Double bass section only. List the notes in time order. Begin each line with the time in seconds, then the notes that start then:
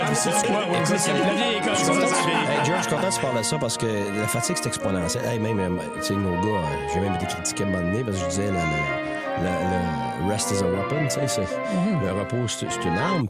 Already playing: C2
0.30 C#2
1.04 F2
1.40 F#2
1.77 F2
2.15 F2
2.53 A#1
3.69 D#2
4.06 D#2
4.44 D#2
4.81 F#1
5.19 F#1
5.56 F#1
5.93 G#1
6.30 G#1
6.67 G#1
7.04 B1
7.41 B1
7.78 B1
8.15 C#2
8.52 C#2
8.89 C#2
9.26 A#1
9.63 A#1
10.01 A#1
10.38 B1
11.52 C2
12.66 F1
12.85 G#1
13.04 C2